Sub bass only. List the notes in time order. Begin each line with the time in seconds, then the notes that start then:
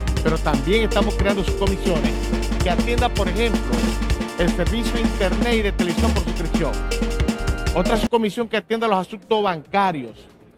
Already playing: A#1
0.16 G1
1.38 F1
2.04 G1
2.60 G1
2.79 G1
3.17 G1
4.39 F1
5.04 G1
5.60 G1
5.98 D2
6.16 F1
7.38 D#1